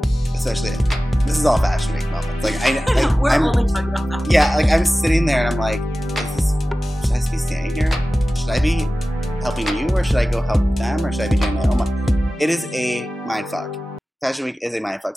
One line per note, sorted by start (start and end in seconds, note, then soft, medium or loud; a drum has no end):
0.03 0.77 E1 loud
0.03 5.25 E3 medium
0.03 3.50 G3 medium
0.03 3.50 B3 medium
0.03 8.75 G4 loud
0.03 kick loud
0.03 closed hi-hat medium
0.03 crash medium
0.25 closed hi-hat medium
0.47 closed hi-hat medium
0.69 closed hi-hat soft
0.75 closed hi-hat soft
0.80 1.12 E1 medium
0.80 kick loud
0.80 closed hi-hat medium
0.86 closed hi-hat medium
0.91 clap loud
0.91 closed hi-hat medium
1.13 1.55 E1 loud
1.13 kick loud
1.13 closed hi-hat medium
1.20 closed hi-hat medium
1.28 closed hi-hat medium
1.35 closed hi-hat medium
1.57 2.84 D1 loud
1.57 kick medium
1.57 closed hi-hat medium
1.79 closed hi-hat medium
2.01 closed hi-hat medium
2.22 closed hi-hat medium
2.44 closed hi-hat soft
2.50 closed hi-hat medium
2.55 closed hi-hat medium
2.61 closed hi-hat medium
2.66 clap loud
2.66 closed hi-hat medium
2.88 3.09 E1 loud
2.88 kick loud
2.88 closed hi-hat medium
2.95 closed hi-hat medium
3.03 closed hi-hat medium
3.10 3.52 E1 loud
3.10 kick medium
3.10 closed hi-hat medium
3.32 closed hi-hat medium
3.54 4.27 C2 loud
3.54 7.01 G3 medium
3.54 5.27 C4 medium
3.54 kick loud
3.54 closed hi-hat medium
3.76 closed hi-hat medium
3.98 closed hi-hat medium
4.20 closed hi-hat soft
4.25 closed hi-hat soft
4.30 4.62 C2 loud
4.30 kick loud
4.30 closed hi-hat medium
4.36 closed hi-hat medium
4.41 clap loud
4.41 closed hi-hat medium
4.63 5.05 C2 loud
4.63 kick loud
4.63 closed hi-hat medium
4.71 closed hi-hat medium
4.78 closed hi-hat medium
4.85 closed hi-hat medium
5.07 6.35 G1 loud
5.07 kick medium
5.07 closed hi-hat medium
5.29 7.02 D3 medium
5.29 10.51 B3 medium
5.29 closed hi-hat medium
5.51 closed hi-hat medium
5.73 closed hi-hat medium
5.95 closed hi-hat medium
6.02 closed hi-hat medium
6.09 closed hi-hat medium
6.17 clap loud
6.17 closed hi-hat medium
6.39 7.02 G1 loud
6.39 kick loud
6.39 closed hi-hat medium
6.60 closed hi-hat medium
6.71 cross-stick loud
6.82 open hi-hat medium
7.04 7.78 E1 loud
7.04 12.26 E3 medium
7.04 13.98 G3 medium
7.04 kick loud
7.04 closed hi-hat medium
7.26 closed hi-hat medium
7.48 closed hi-hat medium
7.70 closed hi-hat soft
7.75 closed hi-hat soft
7.81 8.12 E1 loud
7.81 kick loud
7.81 closed hi-hat medium
7.86 closed hi-hat medium
7.92 clap loud
7.92 closed hi-hat medium
8.14 8.56 E1 loud
8.14 kick loud
8.14 closed hi-hat medium
8.21 closed hi-hat medium
8.28 closed hi-hat medium
8.36 closed hi-hat medium
8.57 9.85 D1 loud
8.57 kick medium
8.57 closed hi-hat medium
8.79 10.53 A4 medium
8.79 closed hi-hat medium
9.01 closed hi-hat medium
9.23 closed hi-hat medium
9.45 closed hi-hat soft
9.51 closed hi-hat medium
9.56 closed hi-hat medium
9.62 closed hi-hat medium
9.67 clap loud
9.67 closed hi-hat medium
9.89 10.10 E1 loud
9.89 kick loud
9.89 closed hi-hat medium
9.96 closed hi-hat medium
10.03 closed hi-hat medium
10.11 10.53 E1 loud
10.11 kick medium
10.11 closed hi-hat medium
10.33 closed hi-hat medium
10.55 11.28 C2 loud
10.55 12.28 C4 medium
10.55 13.98 G4 medium
10.55 kick loud
10.55 closed hi-hat medium
10.76 closed hi-hat medium
10.98 closed hi-hat medium
11.20 closed hi-hat soft
11.26 closed hi-hat soft
11.31 11.63 C2 loud
11.31 kick loud
11.31 closed hi-hat medium
11.37 closed hi-hat medium
11.42 clap loud
11.42 closed hi-hat medium
11.64 12.06 C2 loud
11.64 kick loud
11.64 closed hi-hat medium
11.71 closed hi-hat medium
11.79 closed hi-hat medium
11.86 closed hi-hat medium
12.08 12.29 C2 loud
12.08 kick medium
12.08 closed hi-hat medium
12.30 13.98 D3 medium
12.30 13.98 B3 medium